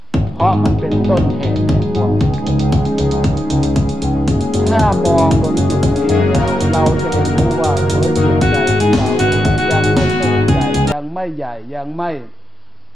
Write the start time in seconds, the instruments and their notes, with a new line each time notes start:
0.14 picked electric bass G#1, analog synth pad F#3 G#3 B3 D#4 G#4, kick, closed hi-hat
0.27 closed hi-hat
0.40 picked electric bass G#1, closed hi-hat
0.53 picked electric bass G#2, closed hi-hat
0.66 picked electric bass G#1, kick, closed hi-hat
0.79 closed hi-hat
0.91 picked electric bass G#1, closed hi-hat
1.04 picked electric bass G#1, closed hi-hat
1.17 picked electric bass G#1, kick, closed hi-hat
1.30 closed hi-hat
1.43 picked electric bass G#1, closed hi-hat
1.56 picked electric bass G#1, closed hi-hat
1.69 picked electric bass G#1, kick, closed hi-hat
1.82 closed hi-hat
1.95 picked electric bass G#2, closed hi-hat
2.08 picked electric bass G#1
2.21 picked electric bass C#2, analog synth pad F3 G#3 C#4 D#4, kick, closed hi-hat
2.34 closed hi-hat
2.46 picked electric bass C#2, closed hi-hat
2.59 picked electric bass C#2, closed hi-hat
2.72 picked electric bass C#2, kick, closed hi-hat
2.85 closed hi-hat
2.98 picked electric bass C#2, closed hi-hat
3.11 picked electric bass C#2, closed hi-hat
3.24 picked electric bass C#2, kick, closed hi-hat
3.37 closed hi-hat
3.50 picked electric bass C#2, closed hi-hat
3.63 picked electric bass C#2, closed hi-hat
3.76 picked electric bass C#2, kick, closed hi-hat
3.89 closed hi-hat
4.02 picked electric bass C#2, closed hi-hat
4.15 picked electric bass C#2
4.28 picked electric bass F#1, analog synth pad F#3 A#3, analog polysynth A#3 C#4 F#4 G#4, kick, closed hi-hat
4.41 closed hi-hat
4.54 picked electric bass F#1, closed hi-hat
4.66 picked electric bass F#2, closed hi-hat
4.79 picked electric bass F#1, kick, closed hi-hat
4.92 closed hi-hat
5.05 picked electric bass F#1, closed hi-hat
5.18 picked electric bass F#1, closed hi-hat
5.31 picked electric bass F#1, kick, closed hi-hat
5.44 closed hi-hat
5.57 picked electric bass F#1, closed hi-hat
5.70 picked electric bass F#1, closed hi-hat
5.83 picked electric bass F#1, kick, closed hi-hat
5.96 closed hi-hat
6.09 picked electric bass F#2, analog polysynth A#3 C#4 F#4 G#4, closed hi-hat
6.22 picked electric bass F#1
6.34 picked electric bass F#1, analog synth pad D#3 A#3 F#4 A#4, analog polysynth A#3 D#4 F#4 A#4, kick, closed hi-hat
6.48 closed hi-hat
6.61 picked electric bass F#1, closed hi-hat
6.73 picked electric bass F#1, closed hi-hat
6.86 picked electric bass F#1, kick, closed hi-hat
6.99 closed hi-hat
7.12 picked electric bass F#1, closed hi-hat
7.25 picked electric bass F#1, closed hi-hat
7.38 picked electric bass F#1, kick, closed hi-hat
7.51 closed hi-hat
7.64 picked electric bass F#1, closed hi-hat
7.77 picked electric bass F#1, closed hi-hat
7.90 picked electric bass F#1, closed hi-hat
8.03 closed hi-hat
8.16 picked electric bass F#1, analog polysynth A#3 D#4 F#4 A#4, closed hi-hat
8.28 picked electric bass F#1
8.41 picked electric bass G#1, analog synth pad D#3 G#3 B3 F#4 G#4, analog polysynth B3 D#4 F#4 G#4, alto saxophone F#4, kick, closed hi-hat
8.54 closed hi-hat
8.67 picked electric bass G#1, closed hi-hat
8.80 picked electric bass G#2, alto saxophone G#4, closed hi-hat
8.93 picked electric bass G#1, kick, snare, closed hi-hat
9.06 closed hi-hat
9.19 picked electric bass G#1, alto saxophone F#4, closed hi-hat
9.32 picked electric bass G#1, closed hi-hat
9.45 picked electric bass G#1, kick, closed hi-hat
9.58 alto saxophone F#4, closed hi-hat
9.71 picked electric bass G#1, closed hi-hat
9.84 picked electric bass G#1, closed hi-hat
9.97 picked electric bass G#1, alto saxophone F#4, kick, snare, closed hi-hat
10.10 closed hi-hat
10.22 picked electric bass G#2, analog polysynth B3 D#4 F#4 G#4, closed hi-hat
10.35 picked electric bass G#1
10.48 picked electric bass C#2, analog synth pad F3 C#4 D#4, analog polysynth C#4 D#4 F4 G#4, alto saxophone G#4, kick, closed hi-hat
10.61 closed hi-hat
10.74 picked electric bass C#2, closed hi-hat
10.87 picked electric bass C#2, alto saxophone A#4, closed hi-hat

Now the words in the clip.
เพราะมันเป็นต้นเหตุแห่งความเป็นทุกข์ถ้ามองลงจุดนี้แล้วเราจะได้รู้ว่า เออจิตใจของเรานี่ ยังไม่เติบใหญ่ยังไม่ใหญ่ยังไม่